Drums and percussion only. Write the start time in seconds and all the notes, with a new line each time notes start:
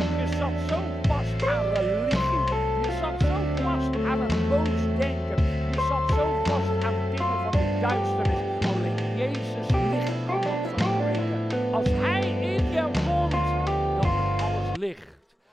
0.33 ride
0.69 snare, ride
1.04 kick, ride
1.40 ride
1.76 ride
2.11 snare, ride
2.48 ride
2.84 ride
3.21 kick, ride
3.57 ride
3.93 ride
4.30 snare, ride
4.65 ride
5.02 ride
5.38 kick, ride
5.73 ride
6.09 kick, snare, ride
6.45 snare, ride
6.82 ride
7.18 ride
7.53 kick, ride
7.90 ride
8.25 kick, ride
8.62 snare, ride
8.98 ride
9.35 ride
9.70 kick, ride
10.07 ride
10.43 snare, ride
10.78 snare, ride
11.15 ride
11.50 ride
11.86 kick, ride
12.23 ride
12.58 kick, ride
12.95 snare, ride
13.31 ride
13.67 ride
14.03 kick, ride
14.39 ride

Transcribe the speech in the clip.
Je zat zo vast aan religie. Je zat zo vast aan een boos denken. Je zat zo vast aan dingen van de duisternis. Alleen Jezus licht kan dat verbreken. Als Hij in jou komt, dan wordt alles licht.